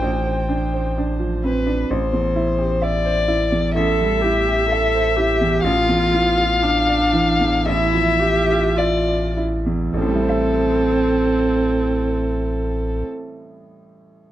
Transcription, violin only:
Already playing: G5
1.44 B4
1.90 C5
2.82 D5
3.74 E5
5.63 F5
7.65 E5
8.78 D5
9.95 A4

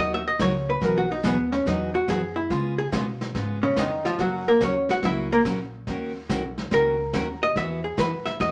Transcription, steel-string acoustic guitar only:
Already playing: B2 F#3 A#3 D#4 F#4
0.39 B2 F#3 A#3 D#4 F#4
0.81 B2 E3 F#3 B3 F#4 G#4
1.23 B2 E3 F#3 B3 F#4 G#4
1.66 B2 E3 F#3 B3 F#4 G#4
2.08 B2 E3 F#3 B3 F#4 G#4
2.50 C#3 G#3 B3 F4 G#4
2.92 C#3 G#3 B3 F4 G#4
3.35 C#3 G#3 B3 F4 G#4
3.76 C#3 G#3 B3 F4 G#4
4.18 C#3 F#3 A#3 C#4 F#4
4.60 C#3 F#3 A#3 C#4 F#4
5.03 C#3 F#3 A#3 C#4 F#4
5.45 C#3 F#3 A#3 C#4 F#4
5.88 D#3 A#3 C#4 F#4 A#4
6.29 D#3 A#3 C#4 F#4 A#4
6.71 D#3 A#3 C#4 F#4 A#4
7.13 D#3 A#3 C#4 F#4 A#4
7.56 E3 B3 E4 F#4
7.97 E3 B3 E4 F#4
8.40 E3 B3 E4 F#4

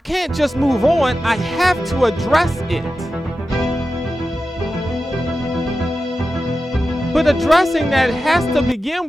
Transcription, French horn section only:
3.51 B3
4.07 E4
4.60 A3
4.88 B3
5.01 C4
5.15 B3
6.75 B3
7.27 E4
7.80 A3
8.07 B3
8.21 C4
8.35 B3

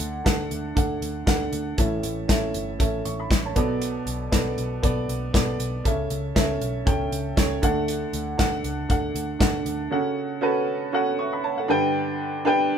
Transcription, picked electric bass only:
0.00 D2
0.26 D2
0.51 D2
0.77 D2
1.01 D2
1.27 D2
1.52 D2
1.78 A1
2.04 A1
2.29 A1
2.55 G1
2.80 A1
3.06 A1
3.30 A1
3.56 B1
4.06 B1
4.33 B1
4.58 B1
4.83 B1
5.09 B1
5.34 B1
5.59 B1
5.85 C#2
6.11 C#2
6.36 C#2
6.61 B1
6.87 C#2
7.12 C#2
7.37 C#2
7.63 D2
8.13 D2
8.39 D2
8.64 C#2
8.89 D2
9.15 D2
9.40 D2
9.66 D2

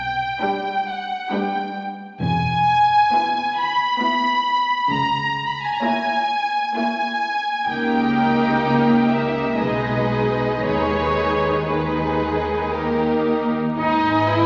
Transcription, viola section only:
0.42 G3 D4
1.33 G3 D4
3.13 B3 E4
4.01 B3 E4
5.83 A#3 E4
6.76 A#3 E4
7.67 A#3 D#4
9.58 G#3 D#4
10.61 G#3 D#4
11.67 G#3 D#4
12.74 A#3 D#4
13.78 D#4
14.27 E4

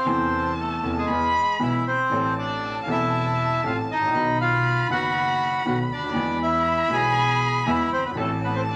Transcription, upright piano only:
0.05 E2 C3 E3 A3 E4
0.83 E2 C3 E3 A3 E4
1.08 E2 E3 G#3 B3 G#4
1.59 B1 B2 E3 G#3 B3 G#4
2.10 A1 A2 E3 A3 C4 A4
2.86 E1 E2 E3 A3 C4
2.90 A4
3.64 A1 A2 E3 A3 C4 A4
3.95 G#1
4.01 A1
4.07 A#1
4.13 B1 B2 D#3 F#3 B3 D#4
4.89 F#1 F#2 D#3 F#3 B3 F#4
5.65 B1 B2 D#3 F#3 B3 F#4
5.98 C#2
6.03 D2
6.10 D#2
6.15 E2 E3 G#3 B3 G#4
6.88 B1 B2 E3 G#3 B3 G#4
7.66 E2 E3 G#3 B3 G#4
7.98 F#1
8.05 G1
8.11 G#1
8.15 A1 A2 E3 A3 C4
8.19 A4

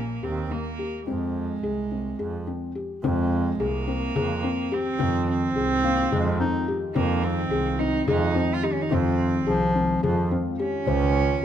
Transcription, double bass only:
Already playing: A#1
0.23 D#2
1.07 F2
1.63 C2
2.19 F2
3.03 F2
3.59 C2
4.16 F2
4.99 F2
5.55 C2
6.11 F2
6.96 F2
7.51 C2
8.07 F2
8.90 F2
9.46 C2
10.02 F2
10.86 C#2

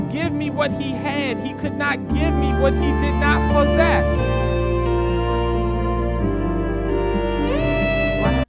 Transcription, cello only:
0.00 E3
2.10 G4
2.80 F4
4.19 G4
4.53 F4
6.23 E4
6.89 D4
8.26 C4

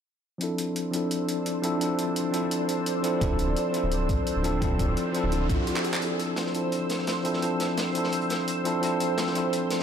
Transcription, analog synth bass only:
3.21 D1
3.48 D1
3.83 D1
4.09 A1
4.36 D1
4.62 D1
4.88 D1
5.24 D1
5.50 A1
6.02 D1
6.29 D1
6.64 D1
6.90 A1
7.17 D1
7.42 D1
7.69 D1
8.04 D1
8.30 A1
8.57 D1
8.83 D1
9.09 D1
9.44 D1
9.70 A1

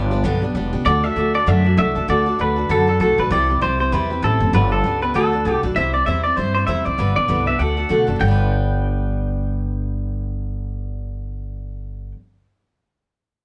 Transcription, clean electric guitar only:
0.86 D5
1.04 E5
1.35 D5
1.48 E5
1.78 E5
2.10 D5
2.41 B4
2.71 A4
2.89 A4
3.01 A4
3.20 B4
3.32 D5
3.62 C5
3.80 C5
3.93 B4
4.24 A4
4.55 B4
4.72 A4
5.02 B4
5.16 A4
5.76 E5
5.94 D5
6.06 E5
6.24 D5
6.36 C5
6.55 C5
6.67 E5
6.85 D5
7.16 D5
7.47 E5
7.59 F#5
8.21 G5

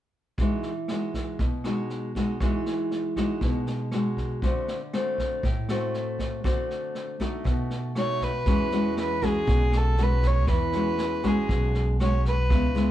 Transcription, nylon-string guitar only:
0.40 E3 G#3 D#4 F#4
0.91 G#3 D#4 F#4
1.40 B2
1.65 G#3 D#4 F#4
2.16 G#3 D#4 F#4
2.42 E3 G#3 D#4 F#4
3.17 G#3 D#4 F#4
3.42 B2
3.93 G#3 D#4 F#4
4.43 D3 A3 C4 F#4
4.94 A3 C4 F#4
5.44 A2
5.70 A3 C4 F#4
6.44 D3 A3 C4 F#4
7.20 A3 D#4 F#4
7.44 B2
7.97 A3 D#4 F#4
8.47 E3 G#3 C#4 F#4
8.72 G#3 C#4 F#4
9.22 G#3 C#4 F#4
9.47 B2
9.98 G#3 C#4 F#4
10.48 E3
10.74 G#3 C#4 F#4
11.24 G#3 C#4 F#4
11.51 B2
12.00 G#3 C#4 F#4
12.50 C#3 G#3 B3 E4
12.75 G#3 B3 E4

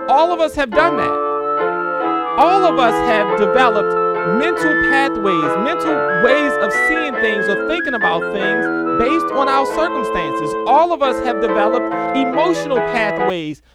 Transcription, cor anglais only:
Already playing: A4
0.76 A4
1.62 A4
2.04 G#4
2.46 G#4
2.89 G#4
3.31 A4
4.17 A4
4.60 A4
5.45 G#4
5.88 A4
6.30 A4
7.16 C5
8.02 C5
8.44 B4
8.87 B4
9.74 C5
11.04 A4
12.31 G#4
12.75 G#4
13.19 G#4

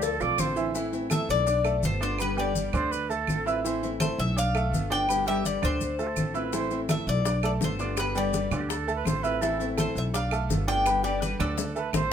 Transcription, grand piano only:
Already playing: F3 F4 A4
0.20 F3 F4 A4
0.56 E3 E4 E5
0.75 E3 E4 E5
1.10 A3 A4 A5
1.46 D4 D5 D6
1.64 A3 A4 A5
2.01 D4 D5 D6
2.19 B3 B4 B5
2.37 G3 G4 G5
2.73 D3 D4 D5
3.10 A3 A4 A5
3.46 E4 E5 E6
3.64 E3 E4 E5
4.00 A3 A4 A5
4.36 D4 D5 D6
4.54 A3 A4 A5
4.90 D4 D5 D6
5.09 B3 B4 B5
5.27 G3 G4 G5
5.62 D3 D4 D5
5.99 A3 A4 A5
6.34 E4 E5 E6
6.53 E3 E4 E5
6.89 A3 A4 A5
7.25 D4 D5 D6
7.43 A3 A4 A5
7.80 D4 D5 D6
7.97 B3 B4 B5
8.15 G3 G4 G5
8.52 D3 D4 D5
8.88 A3 A4 A5
9.23 E4 E5 E6
9.42 E3 E4 E5
9.77 A3 A4 A5
10.14 D4 D5 D6
10.32 A3 A4 A5
10.68 D4 D5 D6
10.86 B3 B4 B5
11.04 G3 G4 G5
11.40 D3 D4 D5
11.75 A3 A4 A5

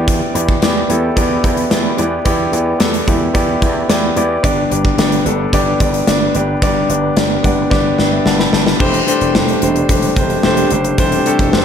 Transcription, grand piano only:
Already playing: E3 B3 E4 G4 D5
0.34 B3 E4 G4 D5
0.62 B3 E4 G4 D5
0.88 B3 E4 G4 A4
1.16 B3 E4 G4 D5
1.44 B3 E4 G4 D5
1.70 B3 E4 G4 D5
1.97 E3 B3 E4 G4 D5
2.25 B3 E4 G4 D5
2.52 B3 E4 G4 D5
2.79 B3 E4 G4 A4
3.07 B3 E4 G4 D5
3.34 B3 E4 G4 D5
3.62 B3 E4 G4 D5
3.88 B3 E4 G4 D5
4.16 B3 E4 G4 D5
4.43 G2 B3 D4 G4 D5
4.70 B3 D4 G4 D5
4.98 B3 D4 G4 D5
5.25 B3 D4 G4 A4
5.53 B3 D4 G4 D5
5.80 B3 D4 G4 D5
6.07 B3 D4 G4 D5
6.35 B3 D4 G4 D5
6.62 G2 B3 D4 G4 D5
6.90 B3 D4 G4 D5
7.16 B3 D4 G4 D5
7.43 B3 D4 G4 D5 F#5
7.70 B3 D4 G4 D5 G5
8.12 E5
8.26 F#5 A5
8.39 G5 B5
8.53 A5
8.67 B5
8.79 E3 A3 D4 G4 C5
9.07 A3 D4 G4 C5
9.35 A3 D4 G4 C5
9.62 A3 D4 G4 C5
9.89 A3 D4 G4 C5
10.16 A3 D4 G4 C5
10.44 A3 D4 G4 C5
10.71 A3 D4 G4 C5
10.98 E3 A3 D4 G4 C5
11.26 A3 D4 G4 A4
11.53 A3 D4 G4 C5

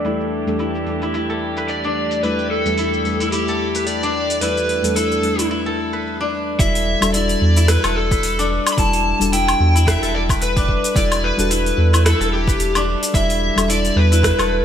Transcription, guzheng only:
Already playing: D4 A4 B4
0.05 E4
0.60 E4
1.03 E4
1.15 E4
1.30 A4
1.57 B4
1.85 D4
2.24 E4
2.79 E4
3.21 E4
3.33 E4
3.49 A4
3.76 B4
4.03 D4
4.43 E4
4.96 E4
5.39 E4
5.51 E4
5.66 A4
5.93 B4
6.21 D4
6.60 E4
7.15 E4
7.57 E4
7.69 E4
7.84 A4
8.12 B4
8.39 D4
8.78 E4
9.33 E4
9.75 E4
9.87 E4
10.03 A4
10.29 B4
10.57 D4
10.96 E4
11.50 E4
11.93 E4
12.06 E4
12.21 A4
12.48 B4
12.76 D4
13.14 E4
13.69 E4
14.12 E4
14.24 E4
14.39 A4

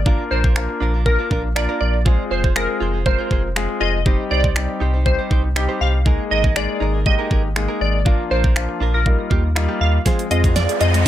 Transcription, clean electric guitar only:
0.06 D4 F4 A#4
0.31 D4 F4 A#4
0.44 D4 F4 A#4
0.69 muted clean electric guitar stroke
0.80 D4 F4 A#4
0.94 D4 F4 A#4
1.06 muted clean electric guitar stroke
1.19 D4 F4 A#4
1.30 D4 F4 A#4
1.44 muted clean electric guitar stroke
1.56 muted clean electric guitar stroke
1.69 D4 F4 A#4
1.81 muted clean electric guitar stroke
1.94 muted clean electric guitar stroke
2.05 F4 G#4 C5
2.30 F4 G#4 C5
2.44 F4 G#4 C5
2.56 muted clean electric guitar stroke
2.69 muted clean electric guitar stroke
2.80 F4 G#4 C5
2.94 F4 G#4 C5
3.06 muted clean electric guitar stroke
3.19 F4 G#4 C5
3.30 F4 G#4 C5
3.44 muted clean electric guitar stroke
3.69 muted clean electric guitar stroke
3.81 F4 G#4 C5
3.94 muted clean electric guitar stroke
4.05 D#4 G4 C5
4.30 D#4 G4 C5
4.44 D#4 G4 C5
4.69 muted clean electric guitar stroke
4.80 D#4 G4 C5
4.94 D#4 G4 C5
5.06 muted clean electric guitar stroke
5.19 D#4 G4 C5
5.30 D#4 G4 C5
5.44 muted clean electric guitar stroke
5.56 muted clean electric guitar stroke
5.69 D#4 G4 C5
5.81 D#4 G4 C5
5.94 muted clean electric guitar stroke
6.05 D#4 G#4 A#4
6.31 D#4 G#4 A#4
6.44 D#4 G#4 A#4
6.56 muted clean electric guitar stroke
6.69 muted clean electric guitar stroke
6.80 D#4 G#4 A#4
6.94 D#4 G#4 A#4
7.06 muted clean electric guitar stroke
7.19 D#4 G#4 A#4
7.30 D#4 G#4 A#4
7.44 muted clean electric guitar stroke
7.55 muted clean electric guitar stroke
7.69 D#4 G#4 A#4
7.94 muted clean electric guitar stroke
8.05 D4 F4 A#4
8.30 D4 F4 A#4
8.44 D4 F4 A#4
8.56 muted clean electric guitar stroke
8.69 muted clean electric guitar stroke
8.80 D4 F4 A#4
8.94 D4 F4 A#4
9.06 muted clean electric guitar stroke
9.19 muted clean electric guitar stroke
9.30 A#3 F4 G4
9.44 muted clean electric guitar stroke
9.56 muted clean electric guitar stroke
9.69 A#3 F4 G4
9.94 muted clean electric guitar stroke
10.05 F4 G#4 C5
10.30 F4 G#4 C5
10.44 F4 G#4 C5
10.69 muted clean electric guitar stroke
10.80 F4 G#4 C5
10.94 F4 G#4 C5

